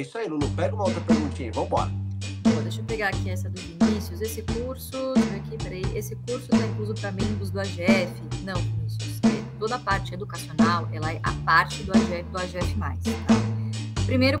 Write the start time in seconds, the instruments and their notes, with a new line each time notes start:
0.41 fingered electric bass G2, kick, closed hi-hat
0.85 snare, closed hi-hat
1.09 snare, closed hi-hat
1.53 closed hi-hat
1.77 fingered electric bass G2, kick, closed hi-hat
2.21 closed hi-hat
2.44 fingered electric bass A2, snare, closed hi-hat
2.89 kick, closed hi-hat
3.12 fingered electric bass G2, kick, closed hi-hat
3.56 muted fingered electric bass stroke, closed hi-hat
3.80 fingered electric bass F2, snare, closed hi-hat
4.24 closed hi-hat
4.48 fingered electric bass E2, kick, snare, closed hi-hat
4.92 muted fingered electric bass stroke, closed hi-hat
5.15 fingered electric bass D2, snare, closed hi-hat
5.60 kick, closed hi-hat
5.83 fingered electric bass B1, kick, closed hi-hat
6.28 closed hi-hat
6.51 fingered electric bass A1, snare, closed hi-hat
6.96 closed hi-hat
7.19 fingered electric bass G1, kick, snare, closed hi-hat
7.64 closed hi-hat
7.87 fingered electric bass B1, snare, closed hi-hat
8.31 kick, closed hi-hat
8.55 fingered electric bass A1, kick, closed hi-hat
8.99 closed hi-hat
9.23 fingered electric bass C2, snare, closed hi-hat
9.67 closed hi-hat
9.90 fingered electric bass B1, kick, closed hi-hat
10.35 closed hi-hat
10.58 fingered electric bass A1, snare, closed hi-hat
11.02 kick, closed hi-hat
11.26 fingered electric bass D2, kick, closed hi-hat
11.70 closed hi-hat
11.94 fingered electric bass E2, snare, closed hi-hat
12.37 closed hi-hat
12.61 fingered electric bass F2, kick, closed hi-hat
13.05 snare, closed hi-hat
13.29 fingered electric bass A2, kick, snare, closed hi-hat
13.73 closed hi-hat
13.96 fingered electric bass G2, kick, closed hi-hat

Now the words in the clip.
isso aí, Lulu. Pega uma outra perguntinha aí. Vamos embora. Boa, deixa eu pegar aqui essa do Vinícius. Esse curso, deixa eu ver aqui, peraí. Esse curso está incluso para membros do AGF? Não, Vinícius. É, toda a parte educacional, ela é a parte do AGF, do AGF+, tá? Primeiro